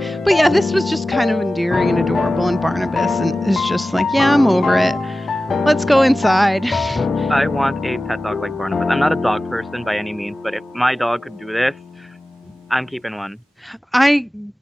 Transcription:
Already playing: A2 E3 G3 C4 G4 C5 E5
0.31 D5 F5 A5
0.44 G2
0.49 F3 G3
0.56 A#3
1.12 A#4 D5 G5
1.71 C2 G2 A#5
1.75 D3 E3 A3 D5 E5
1.80 A#3
2.15 D5 E5 A5
2.95 G2 F3 A3 D5 F5 A#5
3.00 A#3
3.56 C6
3.98 A#5
4.16 A2 D6
4.20 E3 G3 G5
4.27 C4
4.63 E5 G5 C6
5.28 A5
5.49 G2 F3 G3 A#4 D5 G5
5.54 A#3
5.96 F5
6.22 A5
6.71 D5 E5 A#5
6.96 C2 G2 E3 A3 A#3
7.01 D4
7.83 E4
8.31 G4
8.71 F2 F3 A3 D#4 F5

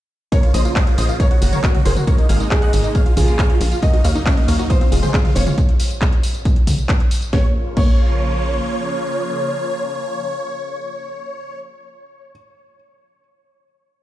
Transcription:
0.32 C#3 F3 A#3 F4 A#4 C#5 C#6, kick, closed hi-hat, tambourine
0.43 F4 F5, closed hi-hat
0.54 A#1 C#3 F3 A#3 F4 C5 D#5 D#6, open hi-hat, tambourine
0.65 F4 F5, closed hi-hat, tambourine
0.76 C5 D#5 D#6, kick, clap, closed hi-hat, tambourine
0.87 C#3 F3 A#3 F4 F5, closed hi-hat
0.98 A#1 C#3 F3 A#3 F4 C5 D#5 D#6, open hi-hat, tambourine
1.09 F4 F5, closed hi-hat, tambourine
1.20 A#4 C#5 C#6, kick, closed hi-hat, tambourine
1.31 F#4 F#5, closed hi-hat
1.41 F#1 C#3 F#3 A#3 F#4 F#5, open hi-hat, tambourine
1.52 C#3 F#3 A#3 F#4 A#4 C#5 C#6, mid tom, tambourine
1.64 C#3 F#3 A#3 F#4 F#5, kick, clap, closed hi-hat, tambourine
1.75 F#4 F#5, closed hi-hat, mid tom
1.85 F#1 G#4 A#4 C5 C6, open hi-hat, tambourine
1.96 F#4 F#5, mid tom, tambourine
2.07 C3 G#3 A#3 D#4 A#4 C#5 C#6, kick, closed hi-hat, tambourine
2.18 D#4 D#5, closed hi-hat
2.29 G#1 C3 G#3 A#3 D#4 G#4 F5 F6, open hi-hat, tambourine
2.40 D#4 D#5, closed hi-hat, tambourine
2.51 D#4 G#4 D#5, kick, clap, closed hi-hat, tambourine
2.62 C3 G#3 A#3 D#4 D#5 F#5 F#6, closed hi-hat
2.73 G#1 C3 G#3 A#3 D#4 D#5, open hi-hat, tambourine
2.84 D#4 D#5, closed hi-hat, tambourine
2.95 C#5 F5 F6, kick, closed hi-hat, tambourine
3.06 F4 F5, closed hi-hat
3.17 A#1 C#3 F3 A#3 F4 G#4 F5, kick, open hi-hat, mid tom, tambourine
3.27 C#3 F3 A#3 F4 F5, closed hi-hat, tambourine
3.38 C#3 C#5 F5 F6, kick, clap, closed hi-hat, tambourine
3.50 F4 F5, closed hi-hat
3.61 A#1 F4 F5, open hi-hat, tambourine
3.71 F4 F5, closed hi-hat, tambourine
3.82 C#3 F#3 A#3 D#4 F#4 A#4 D#5 D#6, kick, closed hi-hat, tambourine
3.93 D#4 F#4 D#5, closed hi-hat
4.04 D#2 C#3 F#3 A#3 D#4 C#5 F5 F6, open hi-hat, tambourine
4.15 D#4 D#5, closed hi-hat, tambourine
4.26 C#4 C#5 F5 F6, kick, clap, closed hi-hat, tambourine
4.37 C#3 F#3 A#3 D#4 D#5, closed hi-hat
4.48 D#2 C#3 F#3 A#3 D#4 A#4 C#5 F5 F6, open hi-hat, tambourine
4.59 D#4 F#4 D#5, closed hi-hat, tambourine
4.70 F4 C5 D#5 D#6, kick, closed hi-hat, tambourine
4.81 C4 F4 F5, closed hi-hat
4.92 F1 C3 F3 G#3 F4 F5, open hi-hat, tambourine
5.03 C3 F3 G#3 F4 G#4 C5 C6, closed hi-hat, mid tom, tambourine
5.14 C3 F3 G#3 F4 G#4 F5, kick, clap, closed hi-hat, tambourine
5.24 F4 F5, closed hi-hat, mid tom
5.35 F1 C4 F4 C#5 C#6, open hi-hat, tambourine
5.46 G#3 F4 F5, closed hi-hat, mid tom, tambourine
5.58 kick, closed hi-hat, tambourine
5.69 closed hi-hat
5.80 open hi-hat, tambourine
5.91 closed hi-hat, tambourine
6.02 kick, clap, closed hi-hat, tambourine
6.13 closed hi-hat
6.23 open hi-hat, tambourine
6.34 closed hi-hat, tambourine
6.45 kick, closed hi-hat, tambourine
6.56 closed hi-hat
6.67 kick, open hi-hat, mid tom, tambourine
6.78 closed hi-hat, tambourine
6.89 kick, clap, closed hi-hat, tambourine
7.00 closed hi-hat
7.11 open hi-hat, tambourine
7.22 closed hi-hat, tambourine
7.33 A#1 F3 A#3 F4 C#5 C#6, kick, snare
7.77 A#1 A#3 C#5 C#6, kick, crash

